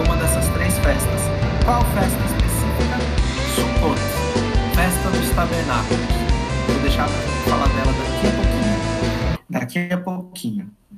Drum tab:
CC |----------------|----------------|x---------------|----------------|
HH |----------------|----------------|--x-x-x-x-x-x-x-|x-x-x-x-x-x-x-x-|
SD |----------------|----o-------o-o-|----o-------o---|----o--o----oo--|
T2 |----o-o-------o-|----o-oo--------|----------------|----------------|
FT |o-oo----o-oo--o-|o-oo----oooo----|----------------|----------------|
BD |o-------o-------|o-o-----o-------|o-----o-------o-|o-----o-------o-|

CC |----------------|----------------|
HH |x-x-x-x-x-x-x-x-|x-x-x-x-x-x-----|
SD |----o-------o---|----o--o----o---|
T2 |----------------|----------------|
FT |----------------|--------------o-|
BD |o-----o-------o-|o-----o---------|